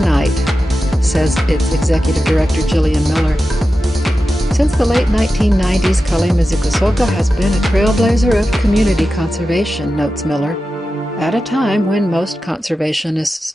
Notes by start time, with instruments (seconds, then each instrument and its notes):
Already playing: ambient pad C3 C4 E4 A4
0.03 kick, closed hi-hat, tambourine
0.14 analog synth bass C2, closed hi-hat, tambourine
0.25 analog synth bass C2, open hi-hat, ride
0.37 analog synth bass C2, closed hi-hat, tambourine
0.48 kick, clap, closed hi-hat, tambourine
0.59 analog synth bass C2, closed hi-hat, tambourine
0.70 analog synth bass C2, open hi-hat, ride
0.81 analog synth bass G1, closed hi-hat, tambourine
0.93 kick, closed hi-hat, tambourine
1.04 analog synth bass C2, closed hi-hat, tambourine
1.15 analog synth bass C2, kick, cross-stick, open hi-hat, ride
1.26 analog synth bass D2, closed hi-hat, tambourine
1.37 kick, clap, closed hi-hat, tambourine
1.49 analog synth bass G1, closed hi-hat, tambourine
1.60 analog synth bass C2, open hi-hat, ride
1.71 analog synth bass G1, closed hi-hat, tambourine
1.82 ambient pad D3 D4 F4, kick, closed hi-hat, tambourine
1.93 analog synth bass D2, cross-stick, closed hi-hat, tambourine
2.05 analog synth bass D2, open hi-hat, ride
2.16 analog synth bass D2, closed hi-hat, tambourine
2.27 kick, clap, closed hi-hat, tambourine
2.38 analog synth bass D2, closed hi-hat, tambourine
2.49 analog synth bass D2, open hi-hat, ride
2.61 analog synth bass D1, closed hi-hat, tambourine
2.72 kick, closed hi-hat, tambourine
2.83 analog synth bass D2, closed hi-hat, tambourine
2.94 analog synth bass D2, open hi-hat, ride
3.05 analog synth bass E2, closed hi-hat, tambourine
3.17 kick, clap, closed hi-hat, tambourine
3.28 analog synth bass D1, closed hi-hat, tambourine
3.39 analog synth bass D2, open hi-hat, ride
3.50 analog synth bass D1, cross-stick, closed hi-hat, tambourine
3.61 kick, closed hi-hat, tambourine
3.72 analog synth bass D2, closed hi-hat, tambourine
3.84 analog synth bass D2, open hi-hat, ride
3.95 analog synth bass D2, closed hi-hat, tambourine
4.06 kick, clap, closed hi-hat, tambourine
4.17 analog synth bass D2, closed hi-hat, tambourine
4.28 analog synth bass D2, open hi-hat, ride
4.40 analog synth bass D1, closed hi-hat, tambourine
4.51 kick, closed hi-hat, tambourine
4.62 analog synth bass D2, closed hi-hat, tambourine
4.73 analog synth bass D2, kick, cross-stick, open hi-hat, ride
4.84 analog synth bass E2, closed hi-hat, tambourine
4.96 kick, clap, closed hi-hat, tambourine
5.07 analog synth bass D1, closed hi-hat, tambourine
5.18 analog synth bass D2, open hi-hat, ride
5.29 analog synth bass D1, closed hi-hat, tambourine
5.40 ambient pad G3 F4 A#4, kick, closed hi-hat, tambourine
5.51 analog synth bass G1, cross-stick, closed hi-hat, tambourine
5.63 analog synth bass G1, open hi-hat, ride
5.74 analog synth bass G1, closed hi-hat, tambourine
5.85 kick, clap, closed hi-hat, tambourine
5.96 analog synth bass G1, closed hi-hat, tambourine
6.07 analog synth bass G1, open hi-hat, ride
6.19 analog synth bass G2, closed hi-hat, tambourine
6.30 kick, closed hi-hat, tambourine
6.41 analog synth bass G1, closed hi-hat, tambourine
6.52 analog synth bass G1, open hi-hat, ride
6.63 analog synth bass A1, closed hi-hat, tambourine
6.75 kick, clap, closed hi-hat, tambourine
6.86 analog synth bass G2, closed hi-hat, tambourine
6.97 analog synth bass G1, open hi-hat, ride
7.08 analog synth bass G2, cross-stick, closed hi-hat, tambourine
7.19 kick, closed hi-hat, tambourine
7.31 analog synth bass G1, cross-stick, closed hi-hat, tambourine
7.42 analog synth bass G1, open hi-hat, ride
7.53 analog synth bass G1, closed hi-hat, tambourine
7.64 kick, clap, closed hi-hat, tambourine
7.75 analog synth bass G1, closed hi-hat, tambourine
7.87 analog synth bass G1, open hi-hat, ride
7.98 analog synth bass G2, closed hi-hat, tambourine
8.09 kick, closed hi-hat, tambourine
8.20 analog synth bass G1, closed hi-hat, tambourine
8.31 analog synth bass G1, kick, cross-stick, open hi-hat, ride
8.43 analog synth bass G1, closed hi-hat, tambourine
8.54 kick, clap, closed hi-hat, tambourine
8.65 analog synth bass G1, closed hi-hat, tambourine
8.76 analog synth bass G1, open hi-hat, ride
8.87 analog synth bass A1, closed hi-hat, tambourine
8.99 analog synth bass D2, ambient pad D3 D4 F4 A4, snare